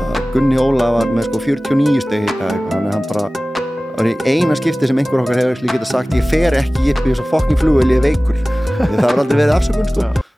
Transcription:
0.00 0.96 E3 medium
0.00 0.97 B3 medium
0.00 0.99 G4 medium
0.00 0.14 C5 medium
0.00 impact medium
0.16 0.36 B4 medium
0.16 clap loud
0.37 0.56 C5 medium
0.58 0.78 C5 medium
0.58 closed hi-hat medium
0.79 0.99 B4 medium
0.79 cross-stick loud
0.79 closed hi-hat medium
0.98 2.45 A3 medium
0.98 2.46 E4 medium
0.98 1.20 C5 loud
0.98 closed hi-hat medium
1.03 2.48 C4 medium
1.22 1.62 B4 medium
1.22 closed hi-hat medium
1.33 closed hi-hat medium
1.65 1.85 C5 medium
1.65 cross-stick medium
1.65 closed hi-hat medium
1.86 2.06 B4 medium
1.86 closed hi-hat medium
2.07 2.27 A4 medium
2.28 2.48 G4 medium
2.28 clap loud
2.28 closed hi-hat medium
2.48 2.70 A3 medium
2.48 2.71 E4 soft
2.48 2.70 A4 medium
2.48 2.72 C5 medium
2.48 cross-stick loud
2.48 closed hi-hat medium
2.68 4.36 E3 medium
2.68 4.38 B3 medium
2.68 2.91 E5 loud
2.68 closed hi-hat medium
2.73 4.39 G4 medium
2.92 3.32 D#5 medium
2.92 closed hi-hat medium
3.04 closed hi-hat soft
3.09 closed hi-hat medium
3.14 closed hi-hat medium
3.19 closed hi-hat medium
3.35 3.55 C5 medium
3.35 cross-stick medium
3.35 closed hi-hat medium
3.56 3.76 B4 medium
3.56 clap loud
3.77 3.97 C5 medium
3.99 4.19 C5 medium
3.99 closed hi-hat medium
4.20 4.40 B4 medium
4.20 cross-stick loud
4.20 closed hi-hat medium
4.39 5.86 C3 medium
4.39 5.87 G3 medium
4.39 4.61 C5 loud
4.39 closed hi-hat medium
4.44 5.88 E4 medium
4.62 5.03 B4 medium
4.62 closed hi-hat medium
4.74 closed hi-hat medium
4.84 closed hi-hat soft
5.05 5.25 C5 medium
5.05 closed hi-hat medium
5.26 5.66 D#5 medium
5.26 closed hi-hat medium
5.34 closed hi-hat medium
5.41 closed hi-hat medium
5.69 5.89 E5 medium
5.69 clap loud
5.69 closed hi-hat medium
5.90 6.11 C3 soft
5.90 6.12 G3 soft
5.90 6.12 E4 medium
5.90 cross-stick loud
5.90 closed hi-hat medium
6.09 6.46 E1 loud
6.09 7.77 E3 medium
6.09 7.78 B3 medium
6.09 6.32 E5 loud
6.09 kick loud
6.09 closed hi-hat medium
6.14 7.80 G4 medium
6.33 6.73 D#5 medium
6.33 closed hi-hat medium
6.44 6.74 B1 medium
6.44 closed hi-hat soft
6.49 closed hi-hat medium
6.54 closed hi-hat medium
6.60 closed hi-hat medium
6.75 7.16 E1 loud
6.75 6.95 C5 medium
6.75 kick loud
6.75 cross-stick medium
6.75 closed hi-hat medium
6.96 7.16 B4 medium
6.96 clap loud
7.18 7.37 C5 medium
7.39 7.50 E1 loud
7.39 7.59 C5 medium
7.39 closed hi-hat medium
7.50 7.73 E1 loud
7.50 kick medium
7.60 7.81 B4 medium
7.60 cross-stick loud
7.60 closed hi-hat medium
7.72 7.81 E2 loud
7.79 8.13 A1 loud
7.79 9.26 A3 medium
7.79 9.27 E4 medium
7.79 8.01 C5 loud
7.79 kick loud
7.79 closed hi-hat medium
7.84 9.29 C4 medium
8.03 8.43 B4 medium
8.03 closed hi-hat medium
8.14 8.68 A1 loud
8.14 kick loud
8.14 closed hi-hat medium
8.46 8.66 C5 medium
8.46 cross-stick medium
8.46 closed hi-hat medium
8.67 8.80 A2 loud
8.67 8.87 B4 medium
8.67 closed hi-hat medium
8.78 8.88 A1 medium
8.88 9.08 A4 medium
9.09 9.29 G4 medium
9.09 clap loud
9.09 closed hi-hat medium
9.29 9.51 A2 loud
9.29 9.51 A3 medium
9.29 9.52 E4 soft
9.29 9.51 A4 medium
9.29 9.53 C5 medium
9.29 cross-stick loud
9.29 closed hi-hat medium
9.49 9.96 E1 loud
9.49 10.21 E3 medium
9.49 10.21 B3 medium
9.49 9.72 E5 loud
9.49 kick loud
9.49 closed hi-hat medium
9.54 10.21 G4 medium
9.73 10.13 D#5 medium
9.73 closed hi-hat medium
9.84 closed hi-hat soft
9.89 closed hi-hat medium
9.94 10.15 B1 loud
9.94 closed hi-hat medium
10.00 closed hi-hat medium
10.16 10.21 E2 loud
10.16 10.21 C5 medium
10.16 kick medium
10.16 cross-stick medium
10.16 closed hi-hat medium

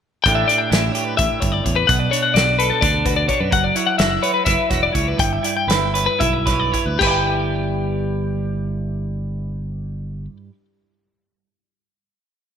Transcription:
0.24 0.43 A1 medium
0.24 1.41 A2 medium
0.24 1.91 A3 medium
0.24 0.50 D4 medium
0.24 0.70 E4 medium
0.24 0.35 G5 medium
0.24 kick loud
0.24 closed hi-hat medium
0.28 0.94 G4 medium
0.35 0.47 E5 medium
0.48 1.87 D4 medium
0.48 0.60 D5 medium
0.48 closed hi-hat medium
0.58 0.70 G5 medium
0.70 0.89 A1 loud
0.70 1.85 E4 medium
0.70 0.92 E5 medium
0.70 snare loud
0.70 closed hi-hat medium
0.92 1.88 G4 medium
0.92 1.04 C#5 medium
0.92 closed hi-hat medium
1.04 1.17 B4 medium
1.17 1.28 A1 loud
1.17 1.40 E5 medium
1.17 kick loud
1.17 closed hi-hat medium
1.40 1.60 G1 medium
1.40 1.64 G2 medium
1.40 1.52 C#5 medium
1.40 kick medium
1.40 closed hi-hat medium
1.52 1.64 D5 medium
1.64 1.83 E2 medium
1.64 1.87 A2 medium
1.64 1.76 C#5 medium
1.64 kick medium
1.64 closed hi-hat medium
1.76 1.88 B4 medium
1.87 2.06 B1 loud
1.87 3.49 B2 medium
1.87 1.99 F#5 medium
1.87 kick loud
1.87 closed hi-hat medium
1.99 2.11 D5 medium
2.11 2.82 D4 medium
2.11 2.23 C#5 medium
2.11 closed hi-hat medium
2.23 2.35 F#5 medium
2.34 2.70 B1 medium
2.34 3.05 F#4 medium
2.34 2.58 D5 medium
2.34 snare loud
2.34 closed hi-hat medium
2.59 4.22 A4 medium
2.59 2.70 B4 medium
2.59 closed hi-hat medium
2.70 2.82 A4 medium
2.81 3.26 D2 medium
2.81 3.29 D4 medium
2.81 3.06 D5 medium
2.81 kick loud
2.81 closed hi-hat medium
3.06 3.49 F#4 medium
3.06 3.16 B4 medium
3.06 kick medium
3.06 closed hi-hat medium
3.16 3.28 D5 medium
3.29 3.50 D4 medium
3.29 3.40 C#5 medium
3.29 kick medium
3.29 closed hi-hat medium
3.40 3.49 F#2 medium
3.40 3.52 B4 medium
3.51 3.70 F#1 medium
3.51 5.15 F#3 medium
3.51 3.64 F#5 medium
3.51 kick loud
3.51 closed hi-hat medium
3.64 3.76 D5 medium
3.75 4.46 E4 medium
3.75 3.88 C#5 medium
3.75 closed hi-hat medium
3.87 3.98 F#5 medium
3.98 4.17 F#1 loud
3.98 4.69 F#4 medium
3.98 4.22 E5 medium
3.98 snare loud
3.98 closed hi-hat medium
4.22 5.16 B4 medium
4.22 4.34 C#5 medium
4.22 closed hi-hat medium
4.34 4.45 B4 medium
4.45 4.55 F#1 loud
4.45 4.92 E4 medium
4.45 4.70 E5 medium
4.45 kick loud
4.45 snare soft
4.45 closed hi-hat medium
4.70 4.89 E1 medium
4.70 5.16 F#4 medium
4.70 4.82 C#5 medium
4.70 kick medium
4.70 snare soft
4.70 closed hi-hat medium
4.83 4.94 D5 medium
4.93 5.13 C#2 medium
4.93 5.43 E4 medium
4.93 5.08 C#5 medium
4.93 kick medium
4.93 closed hi-hat medium
5.08 5.19 B4 medium
5.17 5.38 G1 loud
5.17 6.97 G2 medium
5.17 5.33 G5 medium
5.17 kick loud
5.17 closed hi-hat medium
5.33 5.45 E5 medium
5.43 6.18 E4 medium
5.43 5.56 D5 medium
5.43 closed hi-hat medium
5.57 5.71 G5 medium
5.67 6.07 G1 medium
5.67 5.93 B4 medium
5.67 5.95 E5 medium
5.67 snare loud
5.67 closed hi-hat medium
5.94 6.44 B4 medium
5.94 6.07 C#5 medium
5.94 closed hi-hat medium
6.06 6.20 B4 medium
6.19 6.71 B1 medium
6.19 6.72 E4 medium
6.19 6.47 E5 medium
6.19 kick loud
6.19 closed hi-hat medium
6.46 6.97 B4 medium
6.46 6.60 C#5 medium
6.46 kick medium
6.46 snare soft
6.46 closed hi-hat medium
6.60 6.72 D5 medium
6.72 6.97 E4 medium
6.72 6.86 C#5 medium
6.72 kick medium
6.72 closed hi-hat medium
6.86 6.97 D2 medium
6.86 7.00 B4 medium
6.99 10.27 G1 medium
6.99 10.49 G2 medium
6.99 10.50 G3 medium
6.99 10.52 E4 medium
6.99 10.25 G4 medium
6.99 kick medium
6.99 splash medium
7.03 7.07 B4 medium
7.03 10.54 B4 medium
7.03 10.37 D5 medium
7.11 10.37 G5 medium

